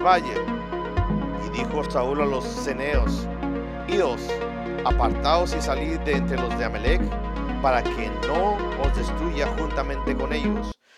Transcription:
Already playing: G#1 C#3 F3 G#3 D#4 B4
0.11 A#3
0.36 A#4
0.48 A#3
0.72 F4
0.85 A#4
0.97 G#1 F4
1.10 D#3 G#3 B3
1.21 C#4
1.59 A#3
1.71 A#4
1.83 A#4
2.20 G#3
2.32 A#3
2.44 A#3
2.57 B3
2.69 A#3
2.94 A#1 A#3 C#4 F4
3.06 F3 A#3 C#4
3.18 A#3
3.43 C#4
3.55 A#3
3.80 A#3
3.92 F4
4.05 A#3
4.29 A#4
4.41 A#3
4.66 F4
4.78 A#4
4.90 A#1 F4
5.03 F3 A#3 C#4
5.15 C#4
5.52 A#3
5.64 A#4
5.77 A#4
6.13 F3 A#3 C#4 A#4
6.38 F4
6.51 A#3
6.87 G#1 G#3 A#3 D#4 B4
7.00 D#3 G#3 B3
7.12 A#3
7.36 C#4
7.49 B3
7.73 A#3
7.85 F4
7.98 A#3
8.23 A#4
8.35 A#3
8.59 F4
8.72 A#4
8.84 G#1 F4
8.96 D#3 G#3 B3
9.08 C#4
9.46 A#3
9.58 A#4
9.70 A#4
10.07 D#3 G#3 B3 C#4
10.20 A#4
10.31 A#3
10.44 G#3
10.56 A#3

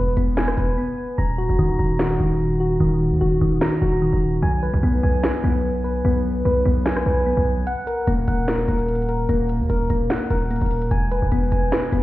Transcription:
Already playing: E1 B3 B4
0.17 E1 B3, closed hi-hat
0.37 G#5, snare, closed hi-hat
0.48 cross-stick
0.57 E1 B4, closed hi-hat
0.78 B3
1.18 D#1 A#5
1.38 F#4
1.49 D#1
1.59 D#1 D#3
1.79 D#1 A#5
1.99 F#4, snare
2.19 D#1 D#3
2.60 F#4
2.80 D#1 D#3
3.11 D#2
3.21 D#1 F#4
3.41 D#1 D#3
3.61 A#5, snare
3.82 D#1 F#4
4.02 D#3
4.13 D#1
4.42 B1 G#5
4.63 B4
4.74 B1
4.83 B1 B3
5.03 B1 G#5
5.24 B4, snare
5.44 B1 B3
5.84 B4
6.05 B1 B3
6.45 B1 B4
6.65 B1 B3
6.86 G#5, snare
6.97 cross-stick
7.06 B1 B4
7.26 B3
7.37 B1
7.67 F#5, closed hi-hat
7.87 A#4, closed hi-hat
8.07 D#1 A#3, closed hi-hat
8.28 D#1 F#5, closed hi-hat
8.48 A#4, snare, closed hi-hat
8.68 D#1 A#3, closed hi-hat
8.79 closed hi-hat
8.88 closed hi-hat
8.95 closed hi-hat
9.02 closed hi-hat
9.09 A#4, closed hi-hat
9.29 D#1 A#3, closed hi-hat
9.49 closed hi-hat
9.60 D#2
9.70 D#1 A#4, closed hi-hat
9.90 D#1 A#3, closed hi-hat
10.10 F#5, snare, closed hi-hat
10.30 D#1 A#4, closed hi-hat
10.51 A#3, closed hi-hat
10.56 closed hi-hat
10.61 D#1, closed hi-hat
10.66 closed hi-hat
10.71 closed hi-hat, open hi-hat
10.82 closed hi-hat
10.91 E1 G#5, closed hi-hat
11.11 B4, closed hi-hat
11.22 E1
11.32 E1 B3, closed hi-hat
11.52 E1 G#5, closed hi-hat
11.72 B4, snare, closed hi-hat
11.92 E1 B3, closed hi-hat

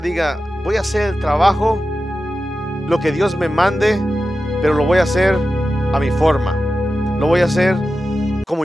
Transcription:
Already playing: C#2 G#2 G#3 C#4 F#4 G#4 G#5
2.30 B4
8.31 C#5

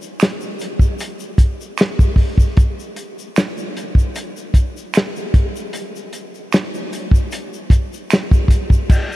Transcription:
0.02 shaker
0.20 finger snap, snare, closed hi-hat, shaker
0.41 shaker
0.59 closed hi-hat, shaker
0.79 kick, shaker
0.99 closed hi-hat, shaker
1.19 shaker
1.38 kick, closed hi-hat, shaker
1.61 shaker
1.78 finger snap, snare, closed hi-hat, shaker
1.99 kick, shaker
2.16 kick, open hi-hat
2.38 kick, shaker
2.57 kick, closed hi-hat, shaker
2.79 shaker
2.96 closed hi-hat, shaker
3.19 shaker
3.36 finger snap, snare, closed hi-hat, shaker
3.58 shaker
3.77 closed hi-hat, shaker
3.95 kick, shaker
4.15 closed hi-hat, shaker
4.37 shaker
4.54 kick, closed hi-hat, shaker
4.77 shaker
4.94 finger snap, snare, closed hi-hat, shaker
5.16 shaker
5.34 kick, closed hi-hat
5.56 shaker
5.73 closed hi-hat, shaker
5.96 shaker
6.13 closed hi-hat, shaker
6.34 shaker
6.53 finger snap, snare, closed hi-hat, shaker
6.74 shaker
6.93 closed hi-hat, shaker
7.11 kick, shaker
7.32 closed hi-hat, shaker
7.53 shaker
7.70 kick, closed hi-hat, shaker
7.93 shaker
8.10 finger snap, snare, closed hi-hat, shaker
8.31 kick, shaker
8.48 kick, closed hi-hat, shaker
8.70 kick, shaker
8.89 kick, crash, shaker
9.12 shaker

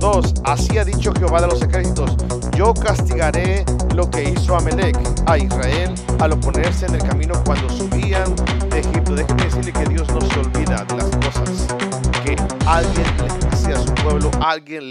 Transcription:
0.01 B1, open hi-hat
0.13 B1 B2, closed hi-hat
0.24 F#3, kick, closed hi-hat
0.36 B1, closed hi-hat
0.47 B2, open hi-hat
0.59 B1 F#3, open hi-hat
0.70 B2, kick, closed hi-hat
0.82 open hi-hat
0.93 A1 B2, open hi-hat
1.05 B1 F#3, closed hi-hat
1.16 kick, closed hi-hat
1.28 B2, closed hi-hat
1.39 B1 F#3, open hi-hat
1.50 B1 B2, closed hi-hat
1.61 kick, closed hi-hat
1.73 B2, closed hi-hat
1.84 B1 F#3, open hi-hat
1.96 B1, closed hi-hat
2.07 B2, kick, closed hi-hat
2.19 B1 F#3, closed hi-hat
2.30 B2, open hi-hat
2.42 B1, open hi-hat
2.53 B2, kick, closed hi-hat
2.65 F#3, closed hi-hat
2.76 A1, open hi-hat
2.88 B1 B2, closed hi-hat
2.99 F#3, kick, closed hi-hat
3.11 B2, closed hi-hat
3.22 B1, open hi-hat
3.34 B1 B2, closed hi-hat
3.45 F#3, kick, closed hi-hat
3.57 closed hi-hat
3.67 B1 B2, open hi-hat
3.79 B1 F#3, closed hi-hat
3.90 B2, kick, closed hi-hat
4.02 B1, closed hi-hat
4.13 B2, open hi-hat
4.25 B1 F#3, open hi-hat
4.36 kick, closed hi-hat
4.48 B2, open hi-hat
4.59 A1 B2, open hi-hat
4.71 B1 B3, closed hi-hat
4.82 B3, kick, closed hi-hat
4.94 F#1 B2, closed hi-hat
5.05 F#1 B2, open hi-hat
5.17 F#1, closed hi-hat
5.28 B2, kick, closed hi-hat
5.40 G3, closed hi-hat
5.51 B1 B2, open hi-hat
5.63 B1, closed hi-hat
5.74 B2, kick, clap, closed hi-hat
5.86 B1 F#3, closed hi-hat
5.97 open hi-hat
6.08 B1 B2, open hi-hat
6.19 G3, kick, closed hi-hat
6.31 B2, closed hi-hat
6.42 A1, open hi-hat
6.54 B1 B2, closed hi-hat
6.65 F#3, kick, clap, closed hi-hat
6.77 closed hi-hat
6.88 B1 B2, open hi-hat
7.00 B1 G3, closed hi-hat
7.11 B2, kick, closed hi-hat
7.23 closed hi-hat
7.34 B1 B2, open hi-hat
7.46 B1 F#3, closed hi-hat
7.57 kick, clap, closed hi-hat
7.69 B1 B2, closed hi-hat
7.80 G3, open hi-hat
7.92 B1 B2, open hi-hat
8.03 kick, closed hi-hat
8.15 B2, clap, open hi-hat
8.26 A1 F#3, open hi-hat
8.37 B1, closed hi-hat
8.48 B2, kick, clap, closed hi-hat
8.60 G3, closed hi-hat
8.71 B1 B2, open hi-hat
8.83 B1, closed hi-hat
8.94 B2, kick, closed hi-hat
9.06 F#3, closed hi-hat
9.17 B1, open hi-hat
9.29 B1 B2, closed hi-hat
9.40 G3, kick, clap, closed hi-hat
9.52 B1 B2, closed hi-hat
9.63 open hi-hat
9.75 B1 B2, open hi-hat
9.86 F#3, kick, closed hi-hat
9.98 closed hi-hat
10.09 A1 B2, open hi-hat
10.21 B1 G3, closed hi-hat
10.32 B2, kick, clap, closed hi-hat
10.44 closed hi-hat
10.54 B1 B2, open hi-hat
10.66 B1 F#3, closed hi-hat
10.77 closed hi-hat
10.89 B2, closed hi-hat
11.00 B1 G3, open hi-hat
11.12 B1 B2, closed hi-hat
11.23 clap, closed hi-hat
11.35 B1 B2, closed hi-hat
11.46 F#3, open hi-hat
11.58 B1, open hi-hat
11.69 B2, closed hi-hat
11.81 G3, clap, open hi-hat
11.92 C3, open hi-hat
12.04 B1, closed hi-hat
12.15 B2, clap, closed hi-hat
12.27 D2 D3, closed hi-hat
12.38 B1 G3, open hi-hat
12.50 C3, closed hi-hat
12.61 kick, closed hi-hat, crash, impact
12.73 B2, closed hi-hat, mid tom
12.83 B1 G3, open hi-hat
12.95 B1 B2, closed hi-hat, mid tom
13.06 kick, clap, closed hi-hat
13.18 B1 B2, closed hi-hat, mid tom
13.29 F#3, open hi-hat
13.41 B1, closed hi-hat, mid tom
13.52 B2, kick, closed hi-hat
13.64 G3, closed hi-hat, mid tom
13.75 A1 B2, open hi-hat
13.87 B1, closed hi-hat, mid tom
13.98 B2, kick, clap, closed hi-hat
14.10 F#3, closed hi-hat, mid tom
14.21 B1, open hi-hat
14.33 B1 B2, closed hi-hat, mid tom

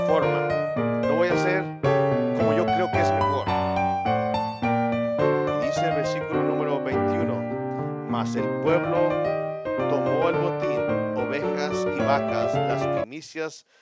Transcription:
0.09 C5
0.21 D3 D4 F4 A#4
0.50 D#5
0.76 A#2 G#4 A#4 D5
1.03 C5
1.29 D#3 D#4 G4 A#4
1.83 C#3 G4 A4 C#5
2.11 B2
2.39 A2 A4 C#5 E5
2.68 F#5
2.93 G2 C#5 E5 G5
3.21 B5
3.46 F#2 D5 F#5 A5
3.76 G5
4.05 A2 C5 D5 F#5
4.34 A5
4.62 A#2 A#4 D5 G5
4.92 D5
5.18 D3 F#4 A4 C5
5.47 D5
5.62 D#5
5.76 D#3 F5
5.91 D#5
6.04 C5
6.21 A#4
6.32 D3 C4 D4 F#4
6.91 G2 A#3 D4 G4
7.20 A#2
7.51 C3
7.79 D3
8.09 A#2
8.36 C3 D#4 C5
8.66 D#3 D#4 A#4
8.83 F4 D5
8.95 D#4 C5
9.10 F4 D5
9.25 G4 D#5
9.65 D#4 C5
9.78 C3 F4 D5
10.06 D#4 C5
10.22 D4 A#4
10.33 D3 D4 A4
10.62 F#4 D5
10.77 D4 A#4
10.88 A2 D#4 C5
11.18 D4 A#4
11.42 F#3 D4 A4
11.70 F#4 D5
11.86 D4 A#4
11.99 A2 E4 C#5
12.15 G4 E5
12.28 F4 D5
12.41 G4 E5
12.53 C#3 A4 F5
12.70 G4 E5
12.81 F4 D5
12.97 E4 C#5

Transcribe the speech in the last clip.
forma. Lo voy a hacer como yo creo que es mejor. Y dice el versículo número 21, mas el pueblo tomó el botín, ovejas y vacas, las primicias